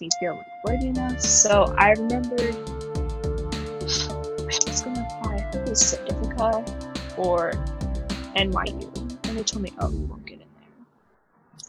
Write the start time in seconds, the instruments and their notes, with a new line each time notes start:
0.10 soft synth lead F5
0.67 fm bass D2, analog synth pad D3 D4 F4 A4, synth pluck D3, soft synth lead F5, kick, closed hi-hat
0.81 closed hi-hat
0.95 fm bass D2, synth pluck F3, soft synth lead D5, closed hi-hat
1.09 fm bass D2, closed hi-hat
1.24 fm bass D2, synth pluck A3, snare, closed hi-hat
1.38 closed hi-hat
1.52 fm bass D2, synth pluck F4, soft synth lead C5, kick, closed hi-hat
1.67 fm bass D2, closed hi-hat
1.81 fm bass D2, synth pluck D5, soft synth lead D5, closed hi-hat
1.95 closed hi-hat
2.09 fm bass D2, synth pluck F4, closed hi-hat
2.24 closed hi-hat
2.38 fm bass D2, synth pluck A3, soft synth lead A4, snare, closed hi-hat
2.52 closed hi-hat
2.67 fm bass C2, closed hi-hat
2.81 closed hi-hat
2.95 fm bass D2, synth pluck D3, soft synth lead A4, kick, closed hi-hat
3.10 closed hi-hat
3.24 fm bass D2, synth pluck F3, kick, closed hi-hat
3.38 fm bass D2, closed hi-hat
3.52 fm bass D2, synth pluck A3, snare, closed hi-hat
3.66 closed hi-hat
3.81 fm bass D2, synth pluck F4, closed hi-hat
3.95 fm bass D2, closed hi-hat
4.09 fm bass D2, synth pluck D5, closed hi-hat
4.24 closed hi-hat
4.38 fm bass D2, synth pluck F4, closed hi-hat
4.52 closed hi-hat
4.67 fm bass D2, synth pluck A3, soft synth lead F5, snare, closed hi-hat
4.81 closed hi-hat
4.95 fm bass A#1, closed hi-hat
5.10 closed hi-hat
5.24 fm bass C2, analog synth pad C3 C4 E4, synth pluck D3, soft synth lead E5, kick, closed hi-hat
5.38 closed hi-hat
5.52 fm bass C2, synth pluck G3, soft synth lead C5, closed hi-hat
5.67 fm bass C2, closed hi-hat
5.81 fm bass C2, synth pluck C4, snare, closed hi-hat
5.95 closed hi-hat
6.09 fm bass C2, synth pluck E4, soft synth lead D5, kick, closed hi-hat
6.24 fm bass C2, closed hi-hat
6.38 fm bass C2, synth pluck D5, closed hi-hat
6.53 closed hi-hat
6.67 fm bass C2, synth pluck E4, closed hi-hat
6.81 closed hi-hat
6.95 fm bass C2, synth pluck C4, snare, closed hi-hat
7.10 closed hi-hat
7.24 fm bass A#1, closed hi-hat
7.38 closed hi-hat
7.52 fm bass C2, synth pluck D3, kick, closed hi-hat
7.67 closed hi-hat
7.81 fm bass C2, synth pluck G3, kick, closed hi-hat
7.95 fm bass C2, closed hi-hat
8.10 fm bass C2, synth pluck C4, snare, closed hi-hat
8.24 closed hi-hat
8.38 fm bass C2, synth pluck E4, kick, closed hi-hat
8.52 fm bass C2, closed hi-hat
8.67 fm bass C2, synth pluck D5, closed hi-hat
8.81 closed hi-hat
8.95 fm bass C2, synth pluck E4, closed hi-hat
9.10 closed hi-hat
9.24 fm bass C2, synth pluck C4, snare, closed hi-hat
9.38 closed hi-hat
9.52 fm bass C2, closed hi-hat
9.67 closed hi-hat
9.81 fm bass D2, synth pluck D3 F#3 A3 F#4, kick, floor tom, open hi-hat